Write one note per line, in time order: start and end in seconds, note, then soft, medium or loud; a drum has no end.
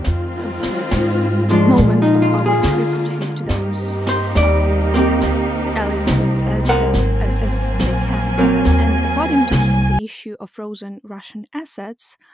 0.00 0.62 D5 medium
0.04 0.60 F2 medium
0.04 1.77 D#3 medium
0.04 3.47 G#3 medium
0.04 1.77 C4 medium
0.04 1.77 F4 medium
0.04 brush sweep soft
0.04 snare soft
0.63 muted upright bass stroke soft
0.63 snare soft
0.91 1.75 G#2 medium
0.91 snare soft
0.91 hi-hat pedal soft
1.48 2.58 F3 medium
1.48 2.59 G#3 medium
1.48 2.02 D4 medium
1.48 snare soft
1.76 2.62 A#2 medium
1.76 3.49 D3 medium
1.76 3.49 A#3 medium
1.76 3.48 F4 medium
1.76 brush sweep soft
1.76 snare soft
2.02 2.32 D#4 medium
2.22 2.42 F4 medium
2.46 3.30 G#4 medium
2.63 3.47 D3 medium
2.63 snare soft
2.63 hi-hat pedal soft
3.21 snare soft
3.49 4.33 G2 medium
3.49 6.91 A#3 medium
3.49 9.99 C4 medium
3.49 6.91 D#4 medium
3.49 6.91 G4 medium
3.49 brush sweep soft
3.49 snare soft
4.07 4.37 C5 medium
4.07 snare soft
4.35 5.19 D#2 medium
4.35 4.96 D5 medium
4.35 snare soft
4.35 hi-hat pedal soft
4.93 6.02 A#3 medium
4.93 6.02 C4 medium
4.93 6.63 G4 soft
4.93 snare soft
5.21 6.06 D2 medium
5.21 brush sweep soft
5.21 snare soft
6.07 6.92 C2 medium
6.07 snare medium
6.07 hi-hat pedal medium
6.65 snare soft
6.69 8.35 A#4 medium
6.69 8.35 C5 medium
6.69 7.77 F#5 medium
6.93 7.77 G#1 medium
6.93 9.99 F#3 medium
6.93 9.99 A#3 medium
6.93 9.99 G#5 medium
6.93 brush sweep soft
6.93 snare soft
7.79 8.63 A#1 medium
7.79 snare soft
7.79 hi-hat pedal soft
8.38 9.46 F#3 medium
8.38 9.46 A#3 medium
8.38 9.47 C4 medium
8.65 9.49 D#2 medium
8.65 brush sweep soft
8.65 snare soft
9.51 9.99 C2 medium
9.51 snare soft
9.51 hi-hat pedal soft